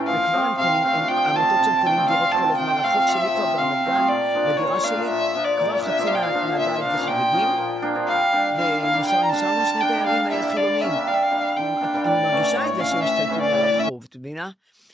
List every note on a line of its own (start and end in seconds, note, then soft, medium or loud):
0.00 0.11 A2 medium
0.00 0.11 E3 medium
0.07 0.32 F3 medium
0.07 0.53 F5 loud
0.33 0.62 F3 medium
0.33 0.45 A3 medium
0.33 0.45 C4 medium
0.57 1.58 C3 medium
0.57 0.81 F5 loud
0.85 0.90 A3 medium
0.85 0.89 C4 medium
0.85 1.10 F5 medium
0.96 1.09 F3 medium
0.96 1.08 A3 medium
0.96 1.08 D4 medium
1.08 1.33 F3 medium
1.08 1.38 G5 loud
1.34 1.62 F3 medium
1.34 1.46 A3 medium
1.34 1.46 C4 medium
1.34 1.88 A5 loud
1.59 2.57 C3 medium
1.85 1.90 A3 medium
1.85 1.90 D4 medium
1.85 2.08 G5 loud
1.97 2.08 F3 medium
1.97 2.08 A3 medium
1.97 2.08 C4 medium
2.09 2.33 F3 medium
2.09 2.33 F5 loud
2.32 2.63 F3 medium
2.32 2.46 A3 medium
2.32 2.46 C4 medium
2.32 2.57 A5 medium
2.57 3.58 C3 medium
2.57 2.85 G5 medium
2.83 2.89 A3 medium
2.83 2.90 C4 medium
2.83 3.08 F5 loud
2.95 3.06 F3 medium
2.95 3.08 A3 soft
2.95 3.08 C4 medium
3.07 3.34 F3 medium
3.07 3.19 F5 loud
3.19 3.59 E5 loud
3.35 3.63 F3 medium
3.35 3.47 A3 soft
3.35 3.47 C4 medium
3.58 4.13 C3 medium
3.58 4.10 F5 medium
3.85 3.91 A3 medium
3.85 3.90 C4 medium
3.97 4.13 F3 medium
3.97 4.09 A3 medium
3.97 4.09 C4 medium
4.08 4.58 A#2 medium
4.08 4.59 D5 medium
4.35 4.97 F3 medium
4.35 4.47 A#3 medium
4.35 4.47 D4 medium
4.57 5.09 A#2 medium
4.57 4.85 C#5 medium
4.84 4.90 A#3 medium
4.84 4.91 D4 medium
4.84 5.08 F5 medium
4.98 5.34 F3 medium
4.98 5.10 A#3 soft
4.98 5.10 D4 medium
5.08 5.58 A#2 medium
5.08 5.46 E5 medium
5.35 5.98 F3 medium
5.35 5.47 A#3 medium
5.35 5.47 D4 medium
5.45 5.83 D5 medium
5.60 6.09 A#2 medium
5.84 5.91 A#3 medium
5.84 5.91 D4 medium
5.84 6.09 E5 medium
5.99 6.33 F3 medium
5.99 6.10 A#3 medium
5.99 6.10 D4 medium
6.07 6.59 A#2 medium
6.07 6.17 F5 medium
6.15 6.24 G5 medium
6.23 6.58 F5 medium
6.34 6.96 F3 medium
6.34 6.47 A#3 medium
6.34 6.47 D4 medium
6.59 7.08 A#2 medium
6.59 6.82 E5 medium
6.83 6.90 A#3 medium
6.83 6.90 D4 medium
6.83 7.10 F5 medium
6.97 7.32 F3 medium
6.97 7.09 A#3 medium
6.97 7.10 C#4 medium
7.08 7.56 A#2 medium
7.08 7.83 G5 loud
7.33 7.94 F3 medium
7.33 7.46 A#3 medium
7.33 7.46 C#4 medium
7.58 8.14 A#2 medium
7.82 7.89 A#3 medium
7.82 7.89 D4 loud
7.95 8.14 F3 medium
7.95 8.08 A#3 medium
7.95 8.08 D4 medium
8.07 8.31 G3 medium
8.07 8.54 F5 loud
8.33 8.63 G3 medium
8.33 8.46 A#3 medium
8.33 8.46 D4 medium
8.58 9.56 D3 medium
8.58 8.81 F5 medium
8.82 8.89 A#3 medium
8.82 8.89 E4 medium
8.82 9.06 F5 loud
8.94 9.05 G3 medium
8.94 9.07 A#3 medium
8.94 9.08 D4 medium
9.06 9.30 G3 medium
9.06 9.23 G5 loud
9.24 9.31 A#5 medium
9.29 9.63 G3 medium
9.29 9.45 A#3 medium
9.29 9.45 D4 medium
9.29 9.82 A5 loud
9.58 10.56 D3 medium
9.81 9.89 A#3 medium
9.81 9.89 D4 medium
9.81 10.06 G5 loud
9.95 10.06 G3 medium
9.95 10.08 A#3 medium
9.95 10.08 D4 medium
10.06 10.31 G3 medium
10.06 10.30 F5 medium
10.32 10.62 G3 medium
10.32 10.45 A#3 medium
10.32 10.45 E4 medium
10.32 10.58 E5 medium
10.57 11.56 D3 medium
10.57 10.82 D5 medium
10.81 10.89 A#3 medium
10.81 10.89 C#4 medium
10.81 11.09 E5 medium
10.95 11.06 G3 medium
10.95 11.07 A#3 soft
10.95 11.07 D4 medium
11.07 11.30 G3 medium
11.07 11.15 F5 medium
11.14 11.24 E5 medium
11.23 11.58 F5 medium
11.31 11.61 G3 medium
11.31 11.44 A#3 medium
11.31 11.44 D4 medium
11.56 12.11 D3 medium
11.56 12.06 G5 medium
11.81 11.87 A#3 medium
11.81 11.87 D4 medium
11.94 12.11 G3 medium
11.94 12.06 A#3 medium
11.94 12.06 D4 medium
12.07 12.55 A2 medium
12.07 12.58 D5 medium
12.32 12.90 E3 medium
12.32 12.44 A3 medium
12.32 12.44 C#4 medium
12.56 13.03 A2 medium
12.56 12.82 C#5 medium
12.79 12.86 A3 medium
12.79 12.86 C#4 medium
12.79 13.03 F5 medium
12.91 13.28 E3 medium
12.91 13.04 A3 medium
12.91 13.04 C#4 medium
13.03 13.52 A2 medium
13.03 13.38 E5 medium
13.29 13.89 E3 medium
13.29 13.42 A3 medium
13.29 13.42 C#4 medium
13.41 13.80 D5 loud
13.53 13.90 A2 medium
13.77 13.84 A3 medium
13.77 13.84 C#4 medium
13.77 13.90 E5 medium